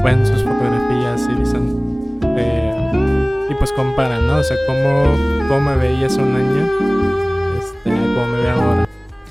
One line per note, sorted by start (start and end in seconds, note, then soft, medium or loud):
0.00 0.12 F4 medium
0.10 0.37 G#1 medium
0.10 0.46 G4 loud
0.45 0.97 A#3 medium
0.45 0.97 C4 medium
0.45 0.98 D4 medium
0.45 1.83 G#4 medium
0.45 0.98 G5 medium
1.16 2.16 A#3 medium
1.16 2.16 C4 medium
1.16 2.17 D4 medium
1.16 2.17 G#4 medium
1.37 1.91 A#1 medium
2.21 2.65 D2 loud
2.21 2.48 A3 medium
2.21 2.48 C#4 medium
2.21 2.49 E4 medium
2.21 2.89 E4 medium
2.21 2.49 F#4 medium
2.78 2.89 B1 medium
2.92 3.20 C#2 medium
2.92 3.19 G#3 medium
2.92 3.19 C4 medium
2.92 3.19 D#4 medium
2.92 3.19 F4 medium
2.92 3.51 G4 medium
3.49 4.00 G#4 medium
3.99 4.36 A#4 loud
4.19 4.73 D#2 medium
4.35 5.06 C5 loud
5.03 5.47 D2 medium
5.03 5.47 G#3 medium
5.03 5.48 B3 medium
5.03 5.48 E4 medium
5.03 5.48 F4 medium
5.03 5.41 A#4 loud
5.40 5.75 G#4 medium
5.60 5.71 C#2 medium
5.74 6.01 D#2 medium
5.74 7.83 G4 loud
6.09 6.62 G3 medium
6.09 6.62 A#3 medium
6.09 6.62 D4 medium
6.09 6.62 F4 medium
6.80 7.07 G3 medium
6.80 7.07 A#3 medium
6.80 7.07 D4 medium
6.80 7.08 F4 medium
7.01 7.55 F2 medium
7.86 8.13 G3 medium
7.86 8.13 A#3 medium
7.86 8.13 D4 medium
7.86 8.14 F4 medium
7.90 8.62 A#4 medium
8.42 8.53 D#2 medium
8.56 8.83 F2 loud
8.56 8.64 G3 soft
8.56 8.85 C4 medium
8.56 8.85 D#4 medium
8.56 8.85 G5 medium
8.60 8.85 G#3 medium
8.60 8.85 G#4 medium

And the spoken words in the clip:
ven sus fotografías y dicen eh, y pues comparan no o sea cómo cómo me veía hace un año este a cómo me ve ahora.